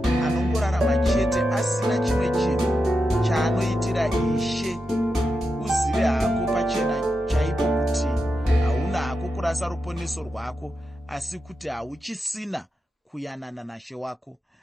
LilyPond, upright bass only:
\new Staff \with { instrumentName = "Upright bass" } { \clef bass \time 4/4 \key d \minor \tempo 4 = 112 d,2 a,,8 a,,4. | d,2 a,,8 a,,4. | g,,2 d,8 d,4. | g,,2 d,8 d,4. |
d,1~ | d,1 | }